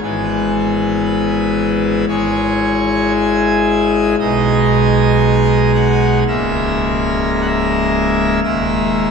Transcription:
0.03 2.05 G#1 medium
0.03 2.05 G#2 medium
0.03 2.05 E3 soft
0.03 2.05 B3 medium
0.03 2.05 G#4 medium
0.03 1.02 B4 loud
1.05 2.05 B4 loud
2.08 4.15 G#1 medium
2.08 4.15 G#2 medium
2.08 4.15 G#3 medium
2.08 4.15 E4 medium
2.08 4.15 G#4 medium
2.08 3.13 C#5 loud
3.16 4.16 G#5 loud
4.20 6.24 B1 medium
4.20 6.24 B2 medium
4.20 6.24 G#3 medium
4.20 6.24 D#4 medium
4.20 6.24 G#4 medium
4.20 5.72 D#5 loud
5.75 6.19 F#5 loud
6.28 8.40 C#1 medium
6.28 8.40 C#2 medium
6.28 8.40 G#3 medium
6.28 8.40 A#3 medium
6.28 8.40 A#4 medium
6.28 7.31 E5 loud
7.34 7.40 E5 loud
7.41 7.47 F#5 medium
7.47 8.40 E5 loud
8.43 9.11 D#1 medium
8.43 9.11 D#2 medium
8.43 9.11 G#3 medium
8.43 9.11 A#3 soft
8.43 9.11 A#4 medium
8.43 9.11 E5 loud

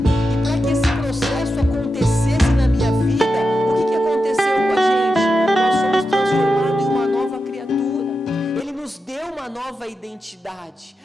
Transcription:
0.04 1.78 A1 medium
0.04 0.65 A3 medium
0.04 0.66 C#4 medium
0.04 0.66 E4 medium
0.04 0.42 A4 medium
0.04 0.64 B4 medium
0.04 kick medium
0.04 crash medium
0.45 tambourine medium
0.63 1.24 E4 medium
0.63 1.24 B4 medium
0.63 0.83 C#5 medium
0.68 1.24 C#4 soft
0.83 1.21 B4 medium
0.83 kick medium
0.83 clap loud
1.22 2.01 A3 medium
1.22 2.01 C#4 medium
1.22 2.02 E4 medium
1.22 1.41 B4 medium
1.22 clap medium
1.22 tambourine medium
1.26 2.03 B4 medium
1.62 kick loud
2.01 2.34 A1 loud
2.01 2.40 A3 medium
2.01 2.41 C#4 medium
2.01 2.42 E4 medium
2.01 2.41 A4 medium
2.01 2.42 B4 medium
2.01 tambourine medium
2.40 2.73 B1 medium
2.40 3.00 A3 medium
2.40 3.00 C#4 medium
2.40 2.99 E4 medium
2.40 2.60 B4 medium
2.40 2.98 B4 medium
2.40 kick loud
2.40 clap loud
2.79 3.12 A1 medium
2.79 2.99 A4 medium
2.79 tambourine medium
2.99 3.20 C#4 soft
2.99 3.19 E4 medium
2.99 3.19 B4 medium
3.19 3.78 B2 medium
3.19 3.78 F#3 medium
3.19 3.78 A3 medium
3.19 3.78 D4 medium
3.19 3.76 F#4 medium
3.19 4.38 A4 loud
3.78 4.57 A3 soft
3.78 4.56 D4 soft
3.78 4.55 F#4 medium
4.39 4.74 G4 loud
4.56 5.15 A3 soft
4.56 5.15 D4 medium
4.56 5.15 F#4 medium
4.77 5.16 F#4 loud
5.15 5.73 F#3 medium
5.15 5.72 A3 medium
5.15 5.72 D4 medium
5.15 5.47 E4 medium
5.15 5.71 F#4 medium
5.48 5.54 G4 medium
5.56 5.92 F#4 medium
5.73 6.30 B2 medium
5.73 6.31 F#3 medium
5.73 6.31 A3 medium
5.73 6.31 D4 medium
5.73 6.31 F#4 medium
5.93 5.99 F#4 medium
6.13 7.26 G4 medium
6.31 6.90 C#3 medium
6.31 6.90 E3 medium
6.31 6.91 B3 medium
6.31 6.90 C#4 medium
6.31 6.89 G4 medium
6.90 7.69 B3 soft
6.90 7.68 C#4 soft
6.90 7.68 G4 medium
7.69 8.26 B3 medium
7.69 8.26 C#4 medium
7.69 8.27 G4 medium
8.26 8.61 E3 medium
8.26 8.61 B3 medium
8.26 8.61 C#4 medium
8.26 8.61 G4 medium

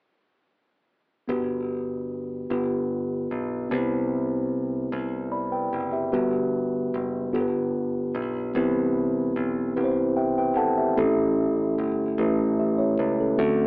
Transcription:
1.28 2.46 G1 medium
1.28 2.46 G2 soft
1.28 2.49 B3 soft
1.28 2.49 D4 soft
1.28 2.50 F#4 soft
1.28 2.50 G4 soft
1.28 2.50 B4 medium
2.50 3.27 G1 medium
2.50 3.67 G2 soft
2.50 3.68 B3 medium
2.50 3.70 D4 soft
2.50 3.71 F4 soft
2.50 3.70 G4 medium
2.50 3.71 B4 medium
3.31 3.68 B1 medium
3.69 4.88 C2 medium
3.69 4.88 C3 medium
3.69 6.08 B3 medium
3.69 6.09 C4 medium
3.69 3.77 D4 soft
3.69 5.29 G4 soft
3.69 5.30 B4 medium
3.78 6.12 E4 medium
4.92 5.69 C2 medium
5.32 5.51 D5 soft
5.32 5.51 B5 soft
5.52 5.91 B4 soft
5.52 5.90 G5 soft
5.73 6.10 F#1 medium
5.92 6.12 G4 soft
5.92 6.31 E5 soft
6.12 6.90 G1 medium
6.12 7.30 G3 medium
6.12 6.87 B3 medium
6.12 6.87 D4 medium
6.12 6.87 F#4 medium
6.12 6.88 G4 medium
6.12 6.88 B4 medium
6.94 7.31 F#1 medium
7.33 8.11 G1 medium
7.33 8.51 G2 medium
7.33 8.08 B3 medium
7.33 8.08 D4 medium
7.33 8.08 F4 medium
7.33 8.09 G4 soft
7.33 7.40 A4 medium
7.41 8.12 B4 medium
8.15 8.52 B1 medium
8.54 9.32 C2 medium
8.54 9.72 E3 medium
8.54 9.29 B3 medium
8.54 9.30 C4 medium
8.54 9.30 E4 medium
8.54 9.30 G4 medium
8.54 9.30 B4 medium
9.36 9.73 B1 medium
9.76 10.57 C2 medium
9.76 10.51 C4 medium
9.76 10.51 E4 medium
9.76 10.16 G4 medium
9.76 9.83 B4 medium
9.84 10.20 C5 medium
10.17 10.36 G4 soft
10.17 10.36 E5 soft
10.17 10.37 G5 medium
10.38 10.57 B4 soft
10.38 10.56 G5 medium
10.57 10.94 G#1 medium
10.57 10.76 A4 soft
10.57 10.76 F#5 medium
10.57 10.94 A5 medium
10.78 10.96 G4 soft
10.78 11.16 E5 soft
10.96 11.74 A1 medium
10.96 12.14 A2 medium
10.96 11.71 A3 medium
10.96 11.03 C4 soft
10.96 11.72 E4 medium
10.96 11.72 G4 medium
10.96 11.72 A4 medium
11.03 11.75 C#4 medium
11.78 12.15 G1 medium
12.18 12.95 A1 medium
12.18 12.93 A3 medium
12.18 12.59 C#4 soft
12.18 12.59 E4 medium
12.18 12.58 G4 soft
12.18 12.60 B4 medium
12.59 12.78 G4 soft
12.59 12.78 E5 soft
12.78 12.98 E4 soft
12.78 12.98 C#5 soft
12.99 13.36 C#2 medium
12.99 13.18 B4 medium
13.20 13.58 C#4 soft
13.20 13.37 A4 soft
13.37 13.67 D2 medium
13.37 13.67 D3 medium
13.37 13.67 A3 medium
13.37 13.67 C4 medium
13.37 13.67 D4 medium
13.37 13.67 F#4 medium
13.37 13.67 A4 medium

